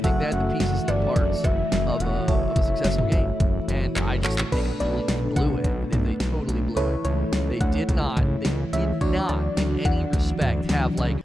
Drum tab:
CC |----------------|----------------|x---------------|----------------|
HH |x-x-x-x-x-x-x-x-|x-x-x-x-x-x-x-x-|x-x-x-x-x-x-x-x-|x-x-x-x-x-x-x-x-|
CB |------x---x-----|----------------|----------------|----------------|
CP |----------------|------------x-xx|----------------|----------------|
SD |----o-------o---|----o-----------|----o-------o---|----o-------o---|
T2 |----------------|-----o----------|----------o-----|----------o-----|
BD |o-------o-o-----|o-o---o-o-------|o-----o-o-------|------o-o-o-----|

CC |----------------|
HH |x-x-x-x-x-x-x-x-|
CB |----------------|
CP |----------------|
SD |----o-------o---|
T2 |----------o-----|
BD |o-----o-o-------|